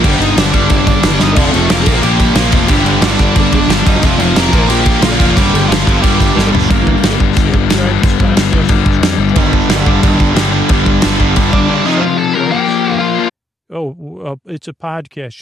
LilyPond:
<<
  \new Staff \with { instrumentName = "Lead electric guitar" } { \time 4/4 \key g \minor \tempo 4 = 180 <g g'>8 <ees' ees''>8 <d' d''>4 <d' d''>8 <d' d''>4 <ees' ees''>8 | <f f'>8 <a a'>8 <bes bes'>4 <g g'>4 <f f'>4 | <g g'>4 <d' d''>4 <d' d''>8 <d' d''>4 <ees' ees''>8 | <f f'>4 <bes bes'>4 <g g'>4 <f f'>4 |
<g g'>4 <f f'>4 <g g'>4. r8 | r1 | r1 | r1 |
r2 r8 <d' d''>4 <ees' ees''>8 | <f' f''>8 <a' a''>8 <bes' bes''>8 <g' g''>4. <f' f''>4 | }
  \new Staff \with { instrumentName = "Distorted electric guitar" } { \clef bass \time 4/4 \key g \minor <g, d g>4 <g, d g>8 <g, d g>8 <g, d g>4 <g, d g>8 <g, d g>8 | <f, c f>4 <f, c f>8 <bes, f bes>8 <bes, f bes>4 <bes, f bes>8 <bes, f bes>8 | <g, d g>4 <g, d g>8 <g, d g>8 <g, d g>4 <g, d g>8 <g, d g>8 | <f, c f>4 <f, c f>8 <bes, f bes>8 <bes, f bes>4 <bes, f bes>8 <bes, f bes>8 |
<g, d g>4 <g, d g>8 <g, d g>8 <g, d g>4 <g, d g>8 <g, d g>8 | r1 | r1 | <g, d g>4 <g, d g>8 <g, d g>8 <g, d g>4 <g, d g>8 <g, d g>8 |
<g, d g>4 <g, d g>8 <g, d g>8 <g, d g>4 <g, d g>8 <f, c f>8 | r1 | }
  \new Staff \with { instrumentName = "Overdriven electric guitar" } { \clef bass \time 4/4 \key g \minor <g, d g>4 <g, d g>8 <g, d g>8 <g, d g>4 <g, d g>8 <g, d g>8 | <f, c f>4 <f, c f>8 <bes, f bes>8 <bes, f bes>4 <bes, f bes>8 <bes, f bes>8 | <g, d g>4 <g, d g>8 <g, d g>8 <g, d g>4 <g, d g>8 <g, d g>8 | <f, c f>4 <f, c f>8 <bes, f bes>8 <bes, f bes>4 <bes, f bes>8 <bes, f bes>8 |
<g, d g>4 <g, d g>8 <g, d g>8 <g, d g>4 <g, d g>8 <g, d g>8 | <g, d g>4 <g, d g>8 <g, d g>8 <g, d g>4 <g, d g>8 <g, d g>8 | <g, d g>4 <g, d g>8 <g, d g>8 <g, d g>4 <g, d g>8 <g, d g>8 | <g, d g>4 <g, d g>8 <g, d g>8 <g, d g>4 <g, d g>8 <g, d g>8 |
<g, d g>4 <g, d g>8 <g, d g>8 <g, d g>4 <g, d g>8 <f, c f>8 | <f, c f>4 <f, c f>8 <bes, f bes>8 <bes, f bes>4 <bes, f bes>8 <bes, f bes>8 | }
  \new Staff \with { instrumentName = "Picked electric bass" } { \clef bass \time 4/4 \key g \minor g,,8 g,,8 g,,8 g,,8 g,,4 g,,8 g,,8 | f,,8 f,,8 f,,8 bes,,8 bes,,4 bes,,8 f,,8 | g,,8 g,,8 g,,8 g,,8 g,,4 g,,8 g,,8 | f,,8 f,,8 f,,8 bes,,8 bes,,4 bes,,8 f,,8 |
g,,8 g,,8 g,,8 g,,8 g,,4 g,,8 g,,8 | g,,4 g,,8 g,,8 g,,8 g,,8 g,,4 | g,,8 g,,8 g,,8 g,,8 g,,8 g,,8 f,8 g,,8 | g,,4 g,,8 g,,8 g,,8 g,,8 g,,4 |
g,,8 g,,8 g,,8 g,,8 g,,8 g,,8 r4 | r1 | }
  \new DrumStaff \with { instrumentName = "Drums" } \drummode { \time 4/4 <cymc bd>8 cymc8 <cymc sn>8 <cymc bd>8 <cymc bd>8 <cymc bd>8 <cymc sn>8 sn8 | <cymc bd>8 cymc8 <cymc sn>8 <cymc bd>8 cymc8 <cymc bd>8 <cymc sn>8 <cymc bd>8 | <cymc bd>8 cymc8 <cymc sn>8 <cymc bd>8 <cymc bd>8 <cymc bd>8 <cymc sn>8 <cymc bd>8 | <cymc bd>8 cymc8 <cymc sn>8 <cymc bd>8 cymc8 <cymc bd>8 <cymc sn>8 <cymc bd>8 |
<cymc bd>8 cymc8 <cymc sn>8 <cymc bd>8 <cymc bd>8 <cymc bd>8 sn8 tomfh8 | <cymc bd>8 bd8 <cymc sn>8 bd8 <cymc bd>8 bd8 <cymc sn>4 | <cymc bd>8 bd8 <cymc sn>8 bd8 <cymc bd>8 bd8 <cymc sn>4 | <cymc bd>8 bd8 <cymc sn>8 bd8 <cymc bd>8 bd8 <cymc sn>4 |
<cymc bd>8 bd8 <cymc sn>8 bd8 <cymc bd>8 bd8 r4 | r4 r4 r4 r4 | }
>>